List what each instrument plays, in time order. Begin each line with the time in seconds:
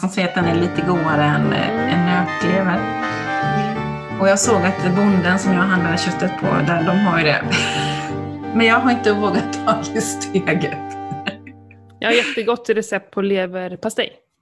0.27 bandoneon F#5
0.41 grand piano G1 G2 G3 A#3 D4 A4, bandoneon A#3 G4 A4 A#4 D5 G5, cello D4
0.59 bandoneon F#5
0.74 grand piano D2 D3 G3 A#3 D4 A4, bandoneon A#3 G4 A4 G5
0.94 bandoneon A4 A#4 D5
1.07 grand piano G1 G2 G3 A#3 D4 A4, bandoneon A#3 G4 A4
1.29 bandoneon A#4
1.41 grand piano G1 G2 D#3 G3 C4 G4, bandoneon G3 C4 D#4 G4 C5, cello D#4
1.45 bandoneon D#4 G4
1.59 bandoneon D5
1.75 grand piano G1 G2 D#3 G3 C4 G4, bandoneon G3 C4 D#4 G4 C5 D#5
2.07 grand piano G1 G2 D#3 G3 C4 G4, bandoneon G3 C4 D#4 G4
2.27 bandoneon D#5 A5 C6
2.40 grand piano A1 A2 D#3 A3 C4 A4, bandoneon C4 D#4 A4, cello D#4
2.60 bandoneon A5
2.75 grand piano D#1 D#2 D#3 A3 C4 A4, bandoneon C4 D#4 A4 C5 D#5 G5
3.02 bandoneon A4 C5 F#5
3.07 grand piano A1 A2 D#3 A3 C4 A4, bandoneon C4 D#4 A4
3.26 bandoneon D5 G5
3.41 grand piano D2 D3 G3 A3 D4 A4, bandoneon D4 G4 A4, cello G4
3.68 bandoneon D#5
3.75 grand piano D2 D3 F#3 A3 D4 A4, bandoneon D4 F#4 A4 D5, cello A4
4.09 grand piano A1 A2 F#3 A3 D4 A4, bandoneon D4 F#4 A4
4.26 bandoneon F#5
4.41 grand piano G1 G2 G3 A#3 D4 A4, bandoneon A#3 G4 A4 D5 G5, cello G4
4.45 bandoneon A#4
4.61 bandoneon F#5
4.77 grand piano D2 D3 G3 A#3 D4 A4, bandoneon A#3 G4 A4 G5
4.95 bandoneon A4 A#4 D5
5.09 grand piano G1 G2 G3 A#3 D4 A4, bandoneon A#3 G4 A4
5.30 bandoneon A5
5.42 grand piano C2 C3 D#3 A#3 C4 G4, bandoneon C4 D#4 A#4 D#5, cello D#4
5.46 bandoneon G5
5.60 bandoneon C5
5.76 grand piano G1 G2 D#3 A#3 C4 G4, bandoneon C4 D#4 G4 A#4 D#5
6.09 grand piano C2 C3 D#3 A#3 C4 G4, bandoneon C4 D#4 A#4
6.28 bandoneon G5
6.42 grand piano D2 D3 A3 C4 F#4, cello C4, bandoneon C4 D4 F#4 C5 F#5 A5
6.63 bandoneon G5
6.74 grand piano A1 A2 D3 A3 C4 F#4, cello C4, bandoneon C4 D4 F#4 C5 F#5
6.80 bandoneon A5
7.08 grand piano D2 D3 A3 C4 F#4, bandoneon C4 D4 F#4
7.12 bandoneon D5
7.23 bandoneon D#5
7.31 bandoneon D5
7.42 grand piano G1 G2 D3 G3 A#3 G4, bandoneon A#3 D4 G4, cello A#3
7.46 bandoneon A#3 G4
7.74 grand piano D2 D3 G3 A#3 G4, bandoneon A#3 D4 G4, cello D4
7.91 cello D#4
8.08 grand piano G1 G2 D3 G3 A#3 G4, bandoneon A#3 D4 G4, cello D4
8.42 grand piano G2 A#3 D4 G4, bandoneon A#3 D4 G4, cello D4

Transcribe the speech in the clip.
De säger att den är lite godare än, Mm. än nötlever. Mm. Och jag såg att bonden som jag handlade köttet på, där, de har ju det. Men jag har inte vågat ta det steget. Jag har jättegott recept på leverpastej.